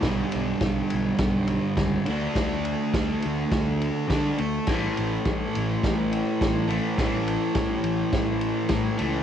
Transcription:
<<
  \new Staff \with { instrumentName = "Distorted electric guitar" } { \clef bass \time 4/4 \key d \major \tempo 4 = 104 <g, d g>2.~ <g, d g>8 <d a d'>8~ | <d a d'>2. <d a d'>8 r8 | <a, e a>2.~ <a, e a>8 <a, e a>8 | <a, e a>2.~ <a, e a>8 <a, e a>8 | }
  \new Staff \with { instrumentName = "Fingered electric bass" } { \clef bass \time 4/4 \key d \major b,,8 b,,8 b,,8 b,,8 b,,4 cis,8 d,8 | d,4 d,8 d,8 d,4 d8 d,8 | a,,8 a,,8 a,,8 a,,8 a,,4 a,,4 | a,,4 a,,8 a,,8 a,,4 a,8 cis,8 | }
  \new DrumStaff \with { instrumentName = "Drums" } \drummode { \time 4/4 <bd cymr sn>8 cymr8 <bd cymr sn>8 cymr8 <bd cymr sn>8 cymr8 <bd cymr sn>8 cymr8 | <bd cymr sn>8 cymr8 <bd cymr sn>8 cymr8 <bd cymr sn>8 cymr8 <bd cymr sn>8 cymr8 | <cymc bd sn>8 cymr8 <bd cymr sn>8 cymr8 <bd cymr sn>8 cymr8 <bd cymr sn>8 cymr8 | <bd cymr sn>8 cymr8 <bd cymr sn>8 cymr8 <bd cymr sn>8 cymr8 <bd cymr sn>8 cymr8 | }
>>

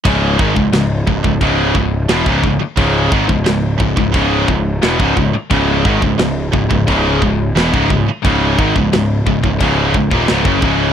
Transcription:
<<
  \new Staff \with { instrumentName = "Distorted electric guitar" } { \clef bass \time 4/4 \key cis \minor \tempo 4 = 88 <cis, gis, cis>8 <gis, dis>16 <cis, gis,>16 <cis, gis,>8 <cis, gis,>16 <cis, gis,>16 <cis, gis, cis>8 <cis, gis,>8 <e, b,>16 <cis, gis,>16 <cis, gis,>16 r16 | <cis, gis, cis>8 <gis, dis>16 <cis, gis,>16 <cis, gis,>8 <cis, gis,>16 <cis, gis,>16 <cis, gis, cis>8 <cis, gis,>8 <e, b,>16 <cis, gis,>16 <cis, gis,>16 r16 | <cis, gis, cis>8 <gis, dis>16 <cis, gis,>16 <cis, gis,>8 <cis, gis,>16 <cis, gis,>16 <cis, gis, cis>8 <cis, gis,>8 <e, b,>16 <cis, gis,>16 <cis, gis,>16 r16 | <cis, gis, cis>8 <gis, dis>16 <cis, gis,>16 <cis, gis,>8 <cis, gis,>16 <cis, gis,>16 <cis, gis, cis>8 <cis, gis,>16 <dis, ais,>16 <cis, gis,>16 <fis, cis>16 <cis, gis, cis>8 | }
  \new Staff \with { instrumentName = "Distorted electric guitar" } { \clef bass \time 4/4 \key cis \minor <cis, gis, cis>8 <gis, dis>16 <cis, gis,>16 <cis, gis,>8 <cis, gis,>16 <cis, gis,>16 <cis, gis, cis>8 <cis, gis,>8 <e, b,>16 <cis, gis,>16 <cis, gis,>16 r16 | <cis, gis, cis>8 <gis, dis>16 <cis, gis,>16 <cis, gis,>8 <cis, gis,>16 <cis, gis,>16 <cis, gis, cis>8 <cis, gis,>8 <e, b,>16 <cis, gis,>16 <cis, gis,>16 r16 | <cis, gis, cis>8 <gis, dis>16 <cis, gis,>16 <cis, gis,>8 <cis, gis,>16 <cis, gis,>16 <cis, gis, cis>8 <cis, gis,>8 <e, b,>16 <cis, gis,>16 <cis, gis,>16 r16 | <cis, gis, cis>8 <gis, dis>16 <cis, gis,>16 <cis, gis,>8 <cis, gis,>16 <cis, gis,>16 <cis, gis, cis>8 <cis, gis,>16 <dis, ais,>16 <cis, gis,>16 <fis, cis>16 <cis, gis, cis>8 | }
  \new Staff \with { instrumentName = "Distorted electric guitar" } { \clef bass \time 4/4 \key cis \minor <cis, gis, cis>8 <gis, dis>16 <cis, gis,>16 <cis, gis,>8 <cis, gis,>16 <cis, gis,>16 <cis, gis, cis>8 <cis, gis,>8 <e, b,>16 <cis, gis,>16 <cis, gis,>16 r16 | <cis, gis, cis>8 <gis, dis>16 <cis, gis,>16 <cis, gis,>8 <cis, gis,>16 <cis, gis,>16 <cis, gis, cis>8 <cis, gis,>8 <e, b,>16 <cis, gis,>16 <cis, gis,>16 r16 | <cis, gis, cis>8 <gis, dis>16 <cis, gis,>16 <cis, gis,>8 <cis, gis,>16 <cis, gis,>16 <cis, gis, cis>8 <cis, gis,>8 <e, b,>16 <cis, gis,>16 <cis, gis,>16 r16 | <cis, gis, cis>8 <gis, dis>16 <cis, gis,>16 <cis, gis,>8 <cis, gis,>16 <cis, gis,>16 <cis, gis, cis>8 <cis, gis,>16 <dis, ais,>16 <cis, gis,>16 <fis, cis>16 <cis, gis, cis>8 | }
  \new Staff \with { instrumentName = "Picked electric bass" } { \clef bass \time 4/4 \key cis \minor cis,,8 gis,,16 cis,,16 cis,,8 cis,,16 cis,,16 cis,,8 cis,,8 e,,16 cis,,16 cis,,16 r16 | cis,,8 gis,,16 cis,,16 cis,,8 cis,,16 cis,,16 cis,,8 cis,,8 e,,16 cis,,16 cis,,16 r16 | cis,,8 gis,,16 cis,,16 cis,,8 cis,,16 cis,,16 cis,,8 cis,,8 e,,16 cis,,16 cis,,16 r16 | cis,,8 gis,,16 cis,,16 cis,,8 cis,,16 cis,,16 cis,,8 cis,,16 dis,,16 cis,,16 fis,,16 cis,,8 | }
  \new DrumStaff \with { instrumentName = "Drums" } \drummode { \time 4/4 <cymc bd>8 bd16 bd16 <cymc sn>8 bd16 bd16 <cymc bd>8 bd8 <cymc sn>16 bd16 bd8 | <cymc bd>8 bd16 bd16 <cymc sn>8 bd16 bd16 <cymc bd>8 bd8 <cymc sn>16 bd16 bd8 | <cymc bd>8 bd16 bd16 <cymc sn>8 bd16 bd16 <cymc bd>8 bd8 <cymc sn>16 bd16 bd8 | <cymc bd>8 bd16 bd16 <cymc sn>8 bd16 bd16 <cymc bd>8 bd16 bd16 <cymc sn>16 bd16 bd8 | }
>>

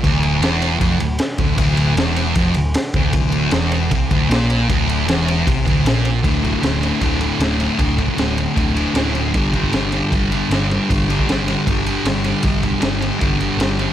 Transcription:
<<
  \new Staff \with { instrumentName = "Distorted electric guitar" } { \clef bass \time 4/4 \key g \dorian \tempo 4 = 155 d,4 e,4 f,8 d,8 r8 d,8 | d,4 e,4 f,8 d,8 r8 d,8 | d,4 e,4 c8 d,8 bes,4 | d,4 e,4 c8 d,8 bes,4 |
<d, a, d>8 <a, d>8 <d, a, d>8 <a, d>8 <d, a, d>8 <a, d>8 <d, a, d>8 <a, d>8 | <d, a, d>8 <a, d>8 <d, a, d>8 <a, d>8 <d, a, d>8 <a, d>8 <d, a, d>8 <a, d>8 | <g, d g>8 <d g>8 <g, d g>8 <d g>8 <g, d g>8 <d g>8 <g, d g>8 <d g>8 | <g, d g>8 <d g>8 <g, d g>8 <d g>8 <g, d g>8 <d g>8 <g, d g>8 <d g>8 |
<g, d g>8 <d g>8 <g, d g>8 <d g>8 <g, d g>8 <d g>8 <g, d g>8 <d g>8 | }
  \new Staff \with { instrumentName = "Picked electric bass" } { \clef bass \time 4/4 \key g \dorian d,,4 e,,4 f,,8 d,,8 r8 d,,8 | d,,4 e,,4 f,,8 d,,8 r8 d,,8 | d,,4 e,,4 c,8 d,,8 bes,,4 | d,,4 e,,4 c,8 d,,8 bes,,4 |
d,,4 d,,4 d,,4 d,,4 | d,,4 d,,4 d,,4 d,,4 | g,,4 g,,4 g,,4 g,,4 | g,,4 g,,4 g,,4 g,,4 |
g,,4 g,,4 g,,4 g,,4 | }
  \new DrumStaff \with { instrumentName = "Drums" } \drummode { \time 4/4 <cymc bd>8 cymr8 <cymr sn>8 cymr8 <bd cymr>8 cymr8 <cymr sn>8 <bd cymr>8 | <bd cymr>8 cymr8 <cymr sn>8 cymr8 <bd cymr>8 cymr8 <cymr sn>8 <bd cymr>8 | <bd cymr>8 cymr8 <cymr sn>8 cymr8 <bd cymr>8 <bd cymr>8 <cymr sn>8 cymr8 | <bd cymr>8 cymr8 <cymr sn>8 cymr8 <bd cymr>8 <bd cymr>8 <cymr sn>8 cymr8 |
<bd cymr>8 <bd cymr>16 bd16 <cymr sn>8 cymr8 <bd cymr>8 cymr8 <cymr sn>8 cymr8 | <bd cymr>8 <bd cymr>16 bd16 <cymr sn>8 cymr8 <bd cymr>8 cymr8 <cymr sn>16 sn16 cymr8 | <bd cymr>8 <bd cymr>16 bd16 <cymr sn>8 cymr8 <bd cymr>8 cymr8 <cymr sn>8 cymr8 | <bd cymr>8 cymr16 bd16 <cymr sn>8 cymr8 <bd cymr>8 cymr8 <cymr sn>8 cymr8 |
<bd cymr>8 <bd cymr>16 bd16 <cymr sn>8 cymr8 <bd cymr>8 cymr8 <cymr sn>8 cymr8 | }
>>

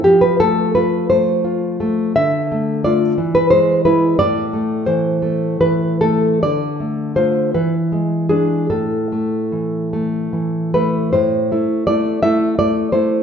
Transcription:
\new Staff \with { instrumentName = "Nylon-string guitar" } { \time 6/8 \key a \minor \tempo 4. = 56 << { g'16 b'16 a'8 b'8 c''8 r4 | e''4 d''8. b'16 c''8 b'8 | d''4 c''4 b'8 a'8 | d''4 c''8 b'4 gis'8 |
a'4. r4 b'8 | c''4 d''8 e''8 d''8 c''8 | } \\ { f8 a8 f'8 a8 f'8 a8 | d8 a8 <a f'>8 e8 gis8 <gis e'>8 | a,8 a8 e8 a8 e8 a8 | d8 a8 <a f'>8 e8 gis8 <gis d'>8 |
a,8 a8 e8 a8 e8 a8 | a,8 <a e'>8 <a e'>8 <a e'>8 <a e'>8 <a e'>8 | } >> }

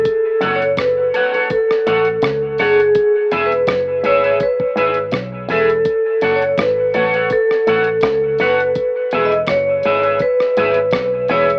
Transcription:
<<
  \new Staff \with { instrumentName = "Clean electric guitar" } { \time 4/4 \key fis \minor \tempo 4 = 83 r8 <a' cis'' fis''>16 r8. <a' cis'' fis''>16 <a' cis'' fis''>16 r8 <a' cis'' fis''>16 r8. <a' cis'' fis''>16 r16 | r8 <gis' b' e''>16 r8. <gis' b' e''>16 <gis' b' e''>16 r8 <gis' b' e''>16 r8. <gis' b' e''>16 r16 | r8 <a' cis'' fis''>16 r8. <a' cis'' fis''>16 <a' cis'' fis''>16 r8 <a' cis'' fis''>16 r8. <a' cis'' fis''>16 r16 | r8 <gis' b' e''>16 r8. <gis' b' e''>16 <gis' b' e''>16 r8 <gis' b' e''>16 r8. <gis' b' e''>16 r16 | }
  \new Staff \with { instrumentName = "Vibraphone" } { \time 4/4 \key fis \minor \tuplet 3/2 { a'4 cis''8 } b'4 a'4. gis'8~ | \tuplet 3/2 { gis'4 b'8~ } b'8 cis''8 b'4 r8 a'8~ | \tuplet 3/2 { a'4 cis''8 } b'4 a'4. b'8~ | \tuplet 3/2 { b'4 dis''8 } cis''4 b'4. cis''8 | }
  \new Staff \with { instrumentName = "Clean electric guitar" } { \clef bass \time 4/4 \key fis \minor r8 fis,8 r4. a,8 cis8 fis,8 | r8 e,8 fis,8 gis,8 r8 gis,8 b,8 e,8 | r8 fis,8 gis,8 a,8 r8 a,8 cis8 fis,8 | r8 e,8 fis,8 gis,8 r8 gis,8 b,8 e,8 | }
  \new Staff \with { instrumentName = "Fingered electric bass" } { \clef bass \time 4/4 \key fis \minor r8 fis,,4 r4 a,,8 cis,8 fis,,8 | r8 e,,8 fis,,8 gis,,8 r8 gis,,8 b,,8 e,,8 | r8 fis,,8 gis,,8 a,,8 r8 a,,8 cis,8 fis,,8 | r8 e,,8 fis,,8 gis,,8 r8 gis,,8 b,,8 e,,8 | }
  \new DrumStaff \with { instrumentName = "Drums" } \drummode { \time 4/4 <hh bd>8 hh16 hh16 <hh bd ss>8 hh16 hh16 <hh bd>16 ss16 hh16 hh16 <hh bd ss>8 hho16 hh16 | <hh bd>8 hh16 hh16 <hh bd ss>8 hh16 hh16 <hh bd>16 bd16 hh16 hh16 <hh bd ss>8 hho16 hh16 | <hh bd>8 hh16 hh16 <hh bd ss>8 hh16 hh16 <hh bd>16 ss16 hh16 hh16 <hh bd ss>8 hho16 hh16 | <hh bd>8 hh16 hh16 <hh bd ss>8 hh16 hh16 <hh bd>16 ss16 hh16 hh16 <hh bd ss>8 hho16 hh16 | }
>>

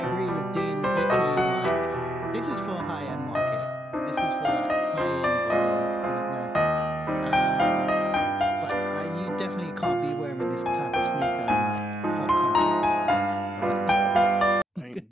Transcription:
<<
  \new Staff \with { instrumentName = "Grand piano" } { \time 3/4 \key g \major \tempo 4 = 111 << { r4. c''16 b'16 dis''8 fis''8 | e''2 r4 | \key c \minor ees''4. g''8 f''8 ees''8 | c''8 d''8 ees''4 r4 |
ees''4. g''8 f''8 ees''8 | g''8 f''8 d''4 r4 | f''4. aes''8 g''8 f''8 | aes''4. c'''8 bes''8 aes''8 |
f''4. g''8 f''8 d''8 | } \\ { r2 <fis' a'>4 | <g' b'>2 r4 | r2. | r2. |
r2. | r2. | r2. | r2. |
r2. | } >> }
  \new Staff \with { instrumentName = "Grand piano" } { \clef bass \time 3/4 \key g \major b,8 g8 g'8 g8 b,8 fis8 | e,8 b,8 e8 g8 g,8 d8 | \key c \minor c4 <c' d' ees'>4 <c' d' ees'>4 | f,4 <aes c' f'>4 <aes c' f'>4 |
ees,4 <g c' ees'>4 <g c' ees'>4 | g,4 <g b d'>4 <g b d'>4 | bes,4 <f bes c'>4 <f bes c'>4 | aes,4 <f aes ees'>4 <f aes ees'>4 |
g,4 <g b f'>4 <g b f'>4 | }
>>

